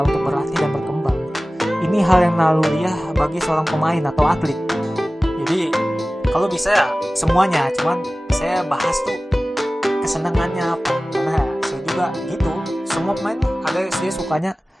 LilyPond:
<<
  \new Staff \with { instrumentName = "Hollow-body jazz guitar" } { \time 4/4 \key a \phrygian \tempo 4 = 117 g'4 g'2 c''4 | c''4 d''4 c''8 a'4. | a'4. g'8 e'4 c''4 | b'4 d''4 c''8 b'4. |
d''4 c''8 b'8 b'8 a'8 g'4 | a'4 c''8 g'2~ g'8~ | g'2. r4 | }
  \new Staff \with { instrumentName = "Nylon-string guitar" } { \time 4/4 \key a \phrygian <e c' e' g'>8 e'8 g'8 e'8 c'8 e'8 c'8 e'8 | e8 e'8 g'8 e'8 c'8 e'8 c'8 e'8 | e8 e'8 f'16 g'16 e'8 c'8 e'8 c'8 e'8 | b8 d'8 g'8 d'8 b8 d'8 b8 d'8 |
b8 d'8 g'8 d'8 b8 d'8 b8 d'8 | g8 e'8 g'8 e'8 c'8 e'8 c'8 e'8 | g8 e'8 g'8 e'8 c'8 e'8 c'8 e'8 | }
  \new Staff \with { instrumentName = "Nylon-string guitar" } { \time 4/4 \key a \phrygian <a, e g c' e' a'>8 <g c' e' a'>8 <a, e g c' e' a'>8 <g c' e' a'>8 <g c' e' a'>4 <a, e g c' e' a'>8 <g c' e' a'>8 | <a, e g c' e' a'>8 <g c' e' a'>8 <a, e g c' e' a'>8 <g c' e' a'>8 <g c' e' a'>4 <a, e g c' e' a'>8 <g c' e' a'>8 | <a, e g c' e' a'>8 <g c' e' a'>8 <a, e g c' e' a'>8 <g c' e' a'>8 <g c' e' a'>4 <a, e g c' e' a'>8 <g c' e' a'>8 | <b d' g' b'>8 <d' g' b'>8 <b d' g' b'>8 <d' g' b'>8 <b d' g' b'>4 <b d' g' b'>8 <d' g' b'>8 |
<b d' g' b'>8 <d' g' b'>8 <b d' g' b'>8 <d' g' b'>8 <b d' g' b'>4 <b d' g' b'>8 <d' g' b'>8 | <c e g c' e' c''>8 <g c' e' c''>8 <c e g c' e' c''>8 <g c' e' c''>8 <g c' e' c''>4 <c e g c' e' c''>8 <g c' e' c''>8 | <c e g c' e' c''>8 <g c' e' c''>8 <c e g c' e' c''>8 <g c' e' c''>8 <g c' e' c''>4 <c e g c' e' c''>8 <g c' e' c''>8 | }
  \new DrumStaff \with { instrumentName = "Drums" } \drummode { \time 4/4 bd4 hc4 bd8 hc8 hc4 | bd4 hc4 bd8 hc8 hc4 | bd8 tamb8 hc8 tamb8 bd8 <hc tamb>8 hc8 tamb8 | bd8 tamb8 hc8 tamb8 bd8 <hc tamb>8 hc8 tamb8 |
bd8 tamb8 hc8 tamb8 bd8 <hc tamb>8 hc8 tamb8 | bd8 tamb8 hc8 tamb8 bd8 <hc tamb>8 hc8 tamb8 | bd8 tamb8 hc8 tamb8 bd8 <hc tamb>8 hc8 tamb8 | }
>>